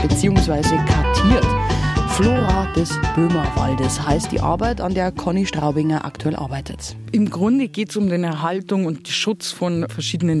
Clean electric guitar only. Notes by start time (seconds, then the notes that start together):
0.64 A4
0.78 F#4
0.91 G4
1.04 B4
1.18 D5
1.31 C5
1.43 B4
1.57 A4
1.69 muted clean electric guitar stroke
1.83 F#4
1.95 G4
2.09 B3
2.21 D4
2.36 G4
2.49 F#4
2.64 G4
2.90 A#4
3.03 A4
3.17 G4
3.30 F#4
3.44 D4
5.44 B4
5.58 C5
5.70 B4
5.84 D5
5.96 E5
6.11 C5
6.24 B4
6.37 D4
6.50 G4
6.64 B4
6.76 A4
6.91 G4
7.03 F#4
7.17 E4
7.29 F#4